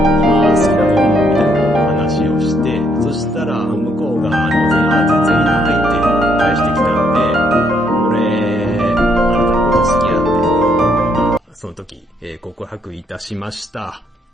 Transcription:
0.00 0.64 D#2 medium
0.00 0.22 G3 soft
0.00 0.23 A#3 soft
0.00 0.23 D#4 medium
0.00 0.06 A#4 medium
0.00 0.61 D5 medium
0.00 0.05 G5 loud
0.00 0.65 A#5 medium
0.05 0.24 A#4 medium
0.05 0.25 G5 medium
0.23 0.59 G3 soft
0.23 0.59 A#3 soft
0.23 0.59 D#4 medium
0.23 0.42 G#4 medium
0.23 0.43 F5 medium
0.42 0.61 G4 medium
0.42 0.61 D#5 medium
0.61 0.97 G#1 medium
0.61 0.78 F4 medium
0.61 0.79 D5 medium
0.78 0.96 D#4 medium
0.78 0.96 C5 medium
0.97 1.33 G3 soft
0.97 1.33 C4 soft
0.97 1.33 D#4 soft
0.97 1.15 C5 medium
0.97 1.16 G5 medium
1.15 1.35 G4 medium
1.15 1.36 D#5 medium
1.35 1.76 D2 medium
1.35 1.73 G#3 soft
1.35 1.73 A#3 soft
1.35 1.55 F4 medium
1.35 1.56 D5 medium
1.55 1.75 G#4 medium
1.55 1.75 F5 medium
1.75 2.16 D#2 medium
1.75 3.73 A#4 medium
1.75 3.76 G5 medium
2.17 2.54 G3 soft
2.17 2.54 A#3 soft
2.17 2.54 D#4 soft
2.58 2.94 G3 soft
2.58 2.94 A#3 soft
2.58 2.94 D#4 soft
2.98 3.36 A#2 medium
3.37 4.12 G3 soft
3.37 4.12 A#3 soft
3.37 4.13 D#4 soft
4.16 4.52 D#2 medium
4.32 4.52 G5 medium
4.32 4.52 G6 medium
4.51 4.88 G3 soft
4.51 4.88 A#3 soft
4.51 4.89 D#4 soft
4.51 4.71 A#5 medium
4.51 4.72 A#6 medium
4.71 4.91 F5 medium
4.71 4.91 F6 medium
4.91 5.27 G3 soft
4.91 5.27 A#3 soft
4.91 5.27 D#4 medium
4.91 5.10 G5 medium
4.91 5.11 G6 medium
5.09 5.28 D#5 medium
5.09 5.29 D#6 medium
5.28 5.66 A#1 medium
5.28 5.46 F5 medium
5.28 5.47 F6 medium
5.46 5.65 G5 medium
5.46 5.66 G6 medium
5.65 6.01 G#3 soft
5.65 6.02 A#3 soft
5.65 6.02 D4 medium
5.65 5.84 F5 medium
5.65 5.85 F6 medium
5.84 6.03 D5 medium
5.84 6.04 D6 medium
6.03 6.38 G#3 soft
6.03 6.38 A#3 soft
6.03 6.38 D4 soft
6.03 6.22 D#5 medium
6.03 6.22 D#6 medium
6.22 6.40 F5 medium
6.22 6.41 F6 medium
6.39 6.78 D#2 medium
6.39 6.58 G5 medium
6.39 6.59 G6 medium
6.58 6.77 D#5 medium
6.58 6.78 D#6 medium
6.77 7.13 G3 soft
6.77 7.13 A#3 soft
6.77 7.14 D#4 soft
6.77 6.96 C5 medium
6.77 6.97 C6 medium
6.96 7.15 D5 medium
6.96 7.16 D6 medium
7.15 7.50 G3 soft
7.15 7.50 A#3 soft
7.15 7.51 D#4 soft
7.15 7.34 D#5 medium
7.15 7.34 D#6 medium
7.34 7.52 F5 medium
7.34 7.53 F6 medium
7.51 7.89 A#2 medium
7.51 7.70 D#5 medium
7.51 7.70 D#6 medium
7.69 7.88 C5 medium
7.69 7.88 C6 medium
7.87 8.59 G3 soft
7.87 8.59 A#3 soft
7.87 8.59 D#4 soft
7.87 8.58 A#4 soft
7.87 8.62 A#5 medium
8.64 8.98 A#1 medium
8.79 8.97 D5 medium
8.79 8.98 D6 medium
8.97 9.33 F3 soft
8.97 9.33 A#3 soft
8.97 9.34 F4 soft
8.97 9.16 F5 medium
8.97 9.17 F6 medium
9.16 9.35 C5 medium
9.16 9.36 C6 medium
9.35 9.70 F3 soft
9.35 9.70 A#3 soft
9.35 9.70 F4 medium
9.35 9.53 D5 medium
9.35 9.54 D6 medium
9.53 9.72 A#4 medium
9.53 9.72 A#5 medium
9.72 10.09 F1 medium
9.72 9.90 C5 medium
9.72 9.90 C6 medium
9.88 10.07 D5 medium
9.88 10.08 D6 medium
10.08 10.43 F3 soft
10.08 10.43 A3 soft
10.08 10.43 D#4 soft
10.08 10.26 C5 medium
10.08 10.27 C6 medium
10.25 10.44 A4 medium
10.25 10.45 A5 medium
10.43 10.78 F3 soft
10.43 10.78 A3 soft
10.43 10.79 D#4 soft
10.43 10.62 A#4 medium
10.43 10.63 A#5 medium
10.61 10.80 C5 medium
10.61 10.81 C6 medium
10.79 11.16 A#1 medium
10.79 10.97 D5 medium
10.79 10.98 D6 medium
10.97 11.16 C5 medium
10.97 11.16 C6 medium
11.15 11.37 F3 soft
11.15 11.37 A#3 soft
11.15 11.37 D4 soft
11.15 11.34 A#4 medium
11.15 11.34 A#5 medium
11.32 11.37 C5 medium
11.32 11.37 C6 medium

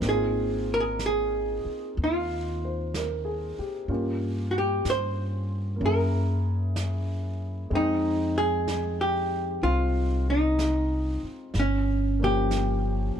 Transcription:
0.00 1.60 G#1 medium
0.00 3.87 A#3 soft
0.00 3.90 C4 soft
0.00 0.23 C5 soft
0.00 brush sweep soft
0.00 snare soft
0.07 3.92 D#4 soft
0.07 3.88 F4 soft
0.07 0.79 G#4 medium
0.74 1.04 A#4 medium
0.80 0.82 G#4 medium
0.99 brush sweep soft
0.99 snare soft
0.99 hi-hat pedal soft
1.06 1.96 G#4 medium
1.65 muted upright bass stroke soft
1.96 3.54 D#2 medium
1.96 brush sweep soft
2.04 3.58 F4 medium
2.65 3.13 C5 soft
2.94 3.55 A#4 soft
2.94 brush sweep soft
2.94 snare soft
2.94 hi-hat pedal soft
3.25 3.75 G#4 soft
3.59 3.90 G4 soft
3.59 muted upright bass stroke soft
3.88 4.81 G2 medium
3.88 5.75 A#3 soft
3.88 5.79 C#4 soft
3.88 5.81 F4 soft
3.88 5.82 G4 soft
3.88 brush sweep soft
4.51 4.57 F#4 soft
4.58 4.88 G4 medium
4.85 5.77 G2 medium
4.85 brush sweep soft
4.85 snare soft
4.85 hi-hat pedal soft
4.90 5.85 C5 medium
5.76 7.70 A#3 soft
5.80 7.68 F#2 medium
5.80 7.72 C#4 soft
5.80 7.73 E4 soft
5.80 brush sweep soft
5.86 7.75 G#4 soft
5.86 7.39 A#4 medium
6.76 brush sweep soft
6.76 snare soft
6.76 hi-hat pedal soft
7.70 9.59 F2 medium
7.70 11.54 G#3 soft
7.70 9.62 C4 soft
7.70 11.56 D#4 soft
7.70 brush sweep soft
7.75 8.40 D#4 medium
7.75 11.57 G5 soft
8.38 9.01 G#4 medium
8.68 brush sweep soft
8.68 snare soft
8.68 hi-hat pedal soft
9.01 9.66 G4 medium
9.63 11.19 C2 medium
9.63 11.55 C4 soft
9.63 10.30 F4 medium
9.63 11.56 F4 soft
9.63 brush sweep soft
10.30 11.21 D#4 medium
10.59 brush sweep soft
10.59 snare soft
10.59 hi-hat pedal soft
11.23 muted upright bass stroke soft
11.54 13.12 G1 medium
11.54 brush sweep soft
11.54 snare soft
11.60 12.23 C#4 medium
12.19 13.20 F3 soft
12.19 13.20 A#3 soft
12.19 13.20 C#4 soft
12.24 13.20 G4 medium
12.24 13.20 G4 soft
12.51 brush sweep soft
12.51 snare soft
12.51 hi-hat pedal soft
13.16 muted upright bass stroke soft

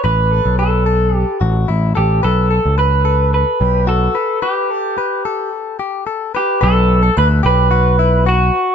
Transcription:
0.04 0.39 A1 medium
0.04 0.31 B4 medium
0.04 0.55 B4 medium
0.31 0.58 A4 medium
0.45 1.24 B1 medium
0.59 1.16 A4 medium
0.59 0.86 B4 medium
0.86 1.38 A4 medium
1.16 1.37 G4 medium
1.41 1.64 A1 medium
1.41 1.68 F#4 medium
1.68 1.92 A1 medium
1.68 1.95 E4 medium
1.95 2.20 A1 medium
1.95 2.22 G4 medium
1.95 2.23 A4 medium
2.23 2.59 B1 medium
2.23 2.78 A4 medium
2.23 2.50 B4 medium
2.51 2.77 A4 medium
2.65 3.43 C#2 medium
2.78 3.04 B4 medium
2.78 3.30 B4 medium
3.05 3.60 A4 medium
3.34 3.88 B4 medium
3.60 4.07 B1 medium
3.60 3.88 G4 medium
3.87 4.15 F#4 medium
3.87 4.42 A4 medium
4.15 4.41 B4 medium
4.42 5.48 G4 medium
4.42 4.70 B4 medium
4.70 4.97 A4 medium
4.98 5.25 B4 medium
5.25 5.77 A4 medium
5.79 6.06 G4 medium
6.07 6.34 A4 medium
6.35 6.63 G4 medium
6.35 6.60 B4 medium
6.61 7.09 B1 loud
6.61 7.14 A4 loud
6.61 7.00 B4 medium
7.03 7.17 A4 medium
7.17 7.40 D2 loud
7.17 7.43 B4 medium
7.17 7.25 B4 loud
7.43 8.50 B1 medium
7.43 7.70 G4 medium
7.43 8.28 B4 loud
7.71 7.98 F#4 medium
7.99 8.26 E4 medium
8.26 8.74 F#4 medium
8.26 8.74 F#4 loud

